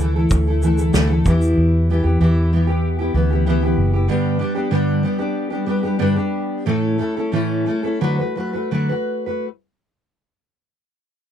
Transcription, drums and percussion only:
0.30 kick loud
0.30 shaker medium
0.63 shaker medium
0.78 shaker medium
0.94 snare loud
0.94 shaker medium
1.25 kick medium
1.25 shaker soft
1.42 shaker soft

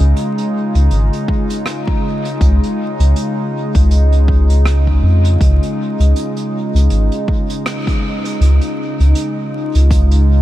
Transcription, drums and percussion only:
0.00 closed hi-hat soft
0.16 closed hi-hat medium
0.38 closed hi-hat soft
0.75 closed hi-hat soft
0.91 closed hi-hat medium
1.13 closed hi-hat soft
1.28 kick loud
1.50 closed hi-hat medium
1.66 cross-stick medium
1.66 closed hi-hat medium
1.87 kick medium
2.25 closed hi-hat medium
2.41 kick loud
2.41 closed hi-hat medium
2.63 closed hi-hat soft
3.00 closed hi-hat medium
3.16 closed hi-hat medium
3.75 kick loud
3.75 closed hi-hat medium
3.91 closed hi-hat medium
4.12 closed hi-hat soft
4.28 kick medium
4.50 closed hi-hat medium
4.66 cross-stick medium
4.66 closed hi-hat medium
4.87 kick medium
5.25 closed hi-hat medium
5.41 kick loud
5.41 closed hi-hat medium
5.63 closed hi-hat soft
6.00 closed hi-hat medium
6.16 closed hi-hat medium
6.37 closed hi-hat soft
6.76 closed hi-hat medium
6.90 closed hi-hat medium
7.12 closed hi-hat soft
7.28 kick loud
7.50 closed hi-hat medium
7.66 cross-stick medium
7.66 closed hi-hat medium
7.87 kick medium
7.87 closed hi-hat soft
8.25 closed hi-hat medium
8.41 closed hi-hat medium
8.61 closed hi-hat soft
9.00 closed hi-hat medium
9.15 closed hi-hat medium
9.75 closed hi-hat medium
9.91 kick loud
9.91 closed hi-hat medium
10.11 closed hi-hat soft

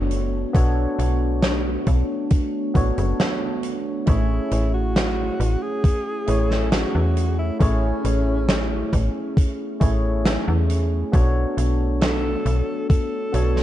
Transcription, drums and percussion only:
0.11 closed hi-hat medium
0.55 kick loud
0.55 closed hi-hat medium
0.99 closed hi-hat medium
1.43 snare loud
1.43 closed hi-hat medium
1.86 kick medium
1.86 closed hi-hat medium
2.30 kick loud
2.30 closed hi-hat medium
2.75 kick loud
2.75 closed hi-hat medium
2.98 closed hi-hat medium
3.20 snare loud
3.20 closed hi-hat medium
3.63 closed hi-hat medium
4.07 kick loud
4.07 closed hi-hat medium
4.51 closed hi-hat medium
4.96 snare loud
4.96 closed hi-hat medium
5.40 closed hi-hat medium
5.84 kick loud
5.84 closed hi-hat medium
6.27 closed hi-hat medium
6.51 snare soft
6.72 snare loud
6.72 closed hi-hat medium
7.17 closed hi-hat medium
7.61 kick loud
7.61 closed hi-hat medium
8.04 closed hi-hat medium
8.49 snare loud
8.49 closed hi-hat loud
8.93 kick medium
8.93 closed hi-hat medium
9.37 kick loud
9.37 closed hi-hat medium
9.81 kick loud
9.81 closed hi-hat medium
10.25 snare loud
10.25 closed hi-hat medium
10.70 closed hi-hat medium
11.13 kick loud
11.13 closed hi-hat medium
11.58 closed hi-hat medium
12.01 snare loud
12.01 closed hi-hat medium
12.46 closed hi-hat medium
12.90 kick loud
12.90 closed hi-hat medium
13.34 closed hi-hat medium
13.56 snare soft

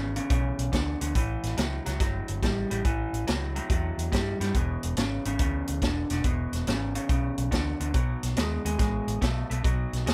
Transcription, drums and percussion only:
0.16 closed hi-hat medium
0.30 kick loud
0.30 closed hi-hat medium
0.59 closed hi-hat medium
0.73 kick medium
0.73 snare loud
0.73 closed hi-hat medium
1.01 closed hi-hat medium
1.15 kick loud
1.15 closed hi-hat medium
1.43 snare soft
1.43 closed hi-hat medium
1.57 snare loud
1.57 closed hi-hat medium
1.86 snare soft
1.86 closed hi-hat medium
2.00 kick loud
2.00 snare soft
2.00 closed hi-hat medium
2.28 closed hi-hat medium
2.43 kick medium
2.43 snare loud
2.43 closed hi-hat medium
2.71 closed hi-hat medium
2.85 kick loud
2.85 closed hi-hat medium
3.14 closed hi-hat soft
3.27 snare loud
3.27 closed hi-hat medium
3.56 closed hi-hat medium
3.70 kick loud
3.70 closed hi-hat medium
3.99 closed hi-hat medium
4.12 kick medium
4.12 snare loud
4.12 closed hi-hat medium
4.41 snare soft
4.41 closed hi-hat medium
4.55 kick loud
4.55 closed hi-hat medium
4.83 closed hi-hat medium
4.97 snare loud
4.97 closed hi-hat medium
5.25 closed hi-hat medium
5.39 kick loud
5.39 closed hi-hat medium
5.67 closed hi-hat medium
5.82 kick medium
5.82 snare loud
5.82 closed hi-hat medium
6.10 snare soft
6.10 closed hi-hat medium
6.24 kick loud
6.24 closed hi-hat medium
6.53 snare soft
6.53 closed hi-hat medium
6.67 snare loud
6.67 closed hi-hat medium
6.95 closed hi-hat medium
7.09 kick loud
7.09 closed hi-hat medium
7.38 closed hi-hat medium
7.52 kick medium
7.52 snare loud
7.52 closed hi-hat medium
7.80 closed hi-hat medium
7.94 kick loud
7.94 closed hi-hat medium
8.23 snare soft
8.23 closed hi-hat medium
8.37 snare loud
8.37 closed hi-hat medium
8.66 closed hi-hat medium
8.79 kick loud
8.79 snare soft
8.79 closed hi-hat medium
9.08 closed hi-hat medium
9.22 kick medium
9.22 snare loud
9.22 closed hi-hat medium
9.51 closed hi-hat medium
9.64 kick loud
9.64 closed hi-hat medium
9.93 snare soft
9.93 closed hi-hat medium
10.07 snare loud
10.07 closed hi-hat medium

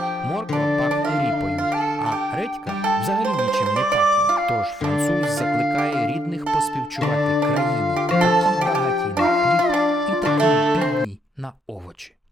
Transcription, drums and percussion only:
7.02 high woodblock medium
7.57 low woodblock soft
8.11 high woodblock medium
8.66 low woodblock soft
9.19 high woodblock medium
9.73 low woodblock soft
10.26 high woodblock medium
10.81 high woodblock soft
10.81 low woodblock soft

